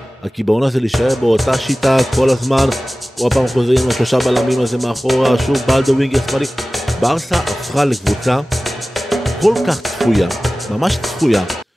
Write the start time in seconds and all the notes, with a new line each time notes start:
0.94 cajon bass, shaker
1.10 cajon slap, shaker
1.24 cajon slap
1.39 cajon bass, shaker
1.53 cajon slap, shaker
1.69 cajon slap, shaker
1.83 cajon slap, shaker
1.99 cajon slap, shaker
2.13 cajon bass, shaker
2.29 cajon slap, shaker
2.43 cajon slap, shaker
2.58 cajon bass, cajon slap, shaker
2.72 cajon slap, shaker
2.88 cajon slap, shaker
3.02 cajon slap, shaker
3.17 cajon slap, shaker
3.31 cajon bass, shaker
3.47 cajon slap, shaker
3.61 cajon slap
3.77 cajon bass, shaker
3.90 cajon slap, shaker
4.06 cajon slap, shaker
4.20 cajon slap, shaker
4.36 cajon slap, high timbale, shaker
4.50 cajon slap, shaker
4.66 cajon slap, shaker
4.80 cajon slap, shaker
4.96 cajon slap, shaker
5.09 cajon slap, shaker
5.25 cajon slap, high timbale, shaker
5.39 cajon bass, shaker
5.55 cajon slap, shaker
5.69 cajon bass, shaker
5.85 cajon slap, shaker
5.99 cajon slap
6.14 cajon bass, shaker
6.28 cajon slap, shaker
6.44 cajon slap, shaker
6.58 cajon slap, shaker
6.74 cajon slap, shaker
6.88 cajon bass, shaker
7.04 cajon slap, shaker
7.18 cajon slap, shaker
7.33 cajon bass, cajon slap, shaker
7.47 cajon slap, shaker
7.63 cajon slap, shaker
7.77 cajon slap, shaker
7.93 cajon slap, shaker
8.07 cajon bass, shaker
8.23 cajon slap, shaker
8.37 cajon slap
8.52 cajon bass, shaker
8.66 cajon slap, shaker
8.82 cajon slap, shaker
8.96 cajon slap, shaker
9.12 cajon slap, high timbale, shaker
9.26 cajon bass, shaker
9.41 cajon slap, shaker
9.56 cajon slap, high timbale, shaker
9.71 cajon slap, shaker
9.85 cajon slap, shaker
10.01 cajon slap, high timbale, shaker
10.15 cajon bass, shaker
10.31 cajon slap, shaker
10.44 cajon bass, shaker
10.60 cajon slap, shaker
10.75 cajon slap
10.89 cajon bass, shaker
11.04 cajon slap, shaker
11.19 cajon slap, shaker
11.34 cajon slap, shaker
11.49 cajon slap, shaker